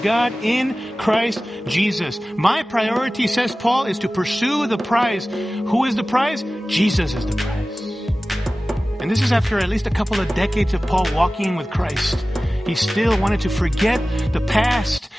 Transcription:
Already playing: ambient pad G#3 D#4 G#4 C#5 D#5, downlifter
0.32 ambient pad A#4
1.13 low bongo
1.36 low bongo
1.67 low bongo
1.97 ambient pad E5
2.96 low bongo
3.50 low bongo
3.77 ambient pad F#4
4.12 ambient pad C#5
4.80 low bongo
5.02 low bongo
5.26 ambient pad B4
5.33 low bongo
5.47 ambient pad D#4
6.94 detuned saw bass G#1, kick
7.05 ambient pad G#4
7.16 low bongo
7.32 closed hi-hat
7.39 ambient pad A#4, clap
7.57 ambient pad D#5
7.77 closed hi-hat
8.08 detuned saw bass G#1, kick
8.23 closed hi-hat
8.31 clap
8.46 kick, closed hi-hat, low bongo
8.54 detuned saw bass G#1
8.69 closed hi-hat, low bongo
8.77 kick
9.00 low bongo
9.15 detuned saw bass G#2, closed hi-hat
9.23 clap
9.38 kick
9.42 detuned saw bass G#1, ambient pad B4 E5, clap
9.61 kick, closed hi-hat
9.69 detuned saw bass G#1
9.91 kick
10.06 closed hi-hat
10.14 clap
10.30 closed hi-hat, low bongo
10.52 closed hi-hat
10.60 detuned saw bass G#1, kick
10.83 low bongo
10.98 closed hi-hat
11.03 ambient pad F#4, clap
11.44 ambient pad C#5, closed hi-hat
11.74 detuned saw bass G#1, kick
11.90 closed hi-hat
11.97 clap
12.13 kick, closed hi-hat, low bongo
12.20 detuned saw bass G#1
12.35 closed hi-hat, low bongo
12.43 ambient pad D#4, kick
12.66 low bongo
12.81 detuned saw bass G#2, closed hi-hat
12.89 clap
13.04 kick
13.10 detuned saw bass G#1, ambient pad B4, clap
13.27 kick, closed hi-hat
13.34 detuned saw bass G#1
13.58 kick
13.73 closed hi-hat
13.80 clap
13.95 closed hi-hat, low bongo
14.03 detuned saw bass A#1
14.19 closed hi-hat
14.26 detuned saw bass G#1, ambient pad G#3, kick
14.49 low bongo
14.64 closed hi-hat
14.70 ambient pad G#4, clap

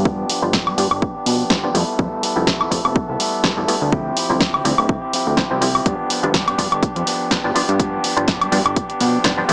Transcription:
Already playing: analog synth bass G2
0.05 clean electric guitar F3, kick
0.29 clean electric guitar F3 B3 D4 G4, open hi-hat
0.42 analog synth bass G1, clav F3 G3 B3 D4
0.53 clean electric guitar F3, kick, snare
0.66 analog synth bass G2, clean electric guitar B3 D4 G4, high woodblock
0.77 analog synth bass G2, clean electric guitar F3 B3 D4 G4, clav F3 G3 B3 D4, open hi-hat
0.90 analog synth bass G1, clean electric guitar B3 D4 G4, high woodblock
1.02 kick
1.15 clean electric guitar B3 D4 G4
1.26 analog synth bass B2, clean electric guitar F3 B3 D4 G4, open hi-hat
1.50 analog synth bass G1, clean electric guitar F3 D4 G4, clav F3 G3 B3 D4, kick, snare
1.64 clav F3 G3 B3 D4
1.74 analog synth bass F2, clean electric guitar G3 B3 E4 A4, clav G3 A3 B3 E4, open hi-hat
1.99 analog synth bass F2, clean electric guitar A4, kick
2.22 clean electric guitar G3 B3 E4 A4, open hi-hat
2.36 analog synth bass F1, clav G3 A3 B3 E4
2.47 clean electric guitar B3 E4 A4, kick, snare
2.60 analog synth bass F2, clean electric guitar B3 E4 A4, high woodblock
2.71 analog synth bass F2, clean electric guitar G3 B3 E4 A4, clav G3 A3 B3 E4, kick, open hi-hat
2.84 analog synth bass F1, clean electric guitar B3 E4 A4, high woodblock
2.96 kick
3.08 analog synth bass C2, clean electric guitar B3 E4 A4
3.19 clean electric guitar G3 B3 E4 A4, open hi-hat
3.44 clav G3 A3 B3 E4, clean electric guitar G3 B3 E4 A4, kick, snare
3.57 analog synth bass F1, clav G3 A3 B3 E4
3.68 clean electric guitar G3 B3 E4 A4, clav G3 A3 B3 E4, open hi-hat
3.82 analog synth bass D2
3.92 clean electric guitar F3 C4 E4 G4, kick
4.16 clean electric guitar F3 C4 E4 G4, open hi-hat
4.30 analog synth bass D1, clav F3 G3 C4 E4
4.40 clean electric guitar E4 G4, kick, snare
4.53 analog synth bass D2, clean electric guitar C4 E4 G4, high woodblock
4.64 analog synth bass D2, clean electric guitar F3 C4 E4 G4, clav F3 G3 C4 E4, open hi-hat
4.78 analog synth bass D1, clean electric guitar C4 E4 G4, high woodblock
4.89 analog synth bass D1, kick
5.02 clean electric guitar C4 E4 G4
5.13 clean electric guitar F3 C4 E4 G4, open hi-hat
5.27 analog synth bass D2
5.37 clav F3 G3 C4 E4, clean electric guitar G4, kick, snare
5.51 analog synth bass C2, clav F3 G3 C4 E4
5.61 clean electric guitar F3 C4 E4 G4, clav F3 G3 C4 E4, open hi-hat
5.75 high woodblock
5.85 analog synth bass G2, clean electric guitar F3 B3 D4 G4, kick, closed hi-hat
6.09 clean electric guitar F3 B3 D4 G4, open hi-hat
6.23 analog synth bass G1, clav F3 G3 B3 D4, closed hi-hat
6.34 clean electric guitar F3 B3 D4 G4, kick, snare, closed hi-hat
6.47 analog synth bass G2, clean electric guitar B3 D4 G4, closed hi-hat, high woodblock
6.58 analog synth bass G2, clean electric guitar F3 B3 D4 G4, clav F3 G3 B3 D4, kick, open hi-hat
6.71 analog synth bass G1, clean electric guitar B3 D4 G4, closed hi-hat, high woodblock
6.83 kick, closed hi-hat
6.95 analog synth bass F2, clean electric guitar B3 D4 G4, closed hi-hat
7.06 clean electric guitar F3 B3 D4 G4, open hi-hat
7.31 clav F3 G3 B3 D4, clean electric guitar D4 G4, kick, snare, closed hi-hat
7.44 analog synth bass G1, clav F3 G3 B3 D4
7.55 clean electric guitar F3 B3 D4 G4, clav F3 G3 B3 D4, open hi-hat
7.69 analog synth bass G2, closed hi-hat
7.79 clean electric guitar F3 B3 D4 G4, kick, closed hi-hat
8.03 clean electric guitar F3 B3 D4 G4, open hi-hat
8.17 analog synth bass G1, clav F3 G3 B3 D4, closed hi-hat
8.27 clean electric guitar F3 B3 D4 G4, kick, snare, closed hi-hat
8.41 analog synth bass G2, clean electric guitar B3 D4 G4, closed hi-hat, high woodblock
8.51 analog synth bass G2, clean electric guitar F3 B3 D4 G4, clav F3 G3 B3 D4, open hi-hat
8.65 analog synth bass G1, clean electric guitar B3 D4 G4, closed hi-hat, high woodblock
8.76 kick, closed hi-hat
8.89 clean electric guitar B3 D4 G4, closed hi-hat
9.00 analog synth bass B2, clean electric guitar F3 B3 D4 G4, open hi-hat
9.24 analog synth bass G1, clean electric guitar F3 B3 D4 G4, clav F3 G3 B3 D4, kick, snare, closed hi-hat
9.38 clav F3 G3 B3 D4
9.48 clean electric guitar G3, clav G3 A3, open hi-hat

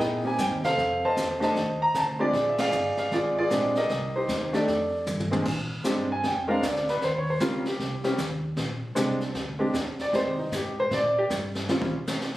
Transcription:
Already playing: grand piano A#4 D#5 G5
0.00 upright bass A#2, grand piano B3 D#4 E4 G#4, brush sweep, kick, snare
0.24 grand piano A#3 C4 D#4 G4 G#5
0.38 upright bass G2, grand piano G5, kick, snare, hi-hat pedal
0.50 upright bass D#2
0.63 upright bass C2, grand piano A4 C5 F5, snare
0.77 upright bass F2, brush sweep, kick, snare
1.05 grand piano C5 D#5 A5
1.16 upright bass E2, kick, snare, hi-hat pedal
1.40 grand piano A3 D4 D#4 G4 C5 D#5 A5, snare
1.55 upright bass D#2, brush sweep, kick, snare
1.82 grand piano A#5
1.94 upright bass D2, grand piano A5, kick, snare, hi-hat pedal
2.19 grand piano G#3 C4 D4 F4 G4 G#4 D5
2.33 upright bass A#1, brush sweep, kick, snare
2.49 grand piano E5
2.58 grand piano G#4 D5 F5, snare, ride
2.72 upright bass G1, hi-hat pedal
2.97 grand piano F5, muted upright bass stroke, snare
3.11 upright bass G#1, grand piano F4 G#4 D5, brush sweep, kick, snare
3.38 grand piano F4 G#4 D5
3.50 upright bass A#1, grand piano G#3 C4 D4 G4, kick, snare, hi-hat pedal
3.75 grand piano G4 A#4 D#5, snare
3.89 upright bass C2, brush sweep, kick, snare
4.16 grand piano D#4 G4 C5
4.28 upright bass D#2, kick, snare, hi-hat pedal
4.53 grand piano A3 D4 D#4 G4 A4 D5, snare
4.68 upright bass F2, brush sweep, kick, snare
5.06 upright bass G2, hi-hat pedal, mid tom
5.20 mid tom
5.31 grand piano A#2 G#3 C4 D4 G#4, mid tom
5.45 upright bass A#2, brush sweep, kick, snare, crash
5.84 upright bass G2, grand piano G#3 C4 D4 G4, kick, snare, hi-hat pedal
6.12 grand piano G#5
6.23 upright bass F2, grand piano G5, brush sweep, kick, snare
6.48 grand piano G#3 C4 D4 A#4 F5
6.61 upright bass D2, grand piano C#5, kick, snare, hi-hat pedal
6.66 grand piano D5
6.76 snare
6.89 grand piano B4, snare
7.01 upright bass D#2, grand piano C5, brush sweep, kick, snare
7.18 grand piano C#5
7.30 grand piano C5
7.40 upright bass C#2, grand piano G3 C4 C#4 F4 A#4, kick, snare, hi-hat pedal
7.65 grand piano G4, snare
7.79 upright bass C2, brush sweep, kick, snare
8.04 grand piano G3 C4 C#4 G4, snare
8.18 upright bass D#2, kick, snare, hi-hat pedal
8.57 upright bass A#1, brush sweep, kick, snare
8.95 upright bass C2, grand piano G#3 C4 D4 G4, kick, snare, hi-hat pedal
9.21 snare
9.35 upright bass D2, brush sweep, kick, snare
9.59 grand piano G#3 C4 D4 G4
9.74 upright bass D#2, kick, snare, hi-hat pedal
9.98 grand piano D5, muted upright bass stroke, snare
10.13 upright bass F2, grand piano G#3 C4 D#4 G4 C5, brush sweep, kick, snare
10.25 upright bass D#2
10.38 upright bass C2, grand piano D#4
10.52 upright bass G#2, grand piano G4, kick, snare, hi-hat pedal
10.80 grand piano C5
10.91 upright bass A#2, grand piano D5, brush sweep, kick, snare
11.18 grand piano G4
11.30 upright bass G2, kick, snare, hi-hat pedal
11.55 snare
11.68 upright bass D#2, grand piano G3 C4 C#4 F4, snare
11.82 kick
12.07 snare, hi-hat pedal
12.21 snare

